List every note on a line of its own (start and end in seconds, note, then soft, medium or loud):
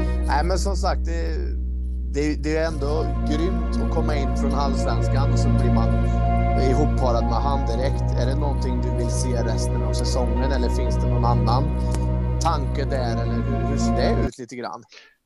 0.00 2.69 B1 medium
2.70 7.78 A#1 soft
2.70 7.85 A#1 medium
2.70 7.78 A#2 soft
2.70 7.78 A#3 soft
2.70 7.79 F4 soft
2.70 7.79 C#5 soft
3.33 7.23 C#5 soft
6.24 8.14 F5 soft
7.21 9.11 G#5 soft
7.82 12.89 B1 soft
7.82 12.91 B1 medium
7.82 12.89 B2 soft
7.82 12.85 F#3 soft
7.82 12.85 D#4 soft
7.82 12.85 B4 soft
10.36 14.26 A#5 soft
12.89 14.27 A#1 medium
12.89 14.27 A#2 medium
12.89 14.27 A#3 medium
12.89 14.27 F4 medium
12.89 14.27 C#5 medium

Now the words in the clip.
Nej, men som sagt, det, det, det är ändå grymt att komma in från halvsvenskan och så blir man ihopparad med han direkt. Är det någonting du vill se resten av säsongen eller finns det någon annan tanke där eller hur, hur ser det ut lite grann?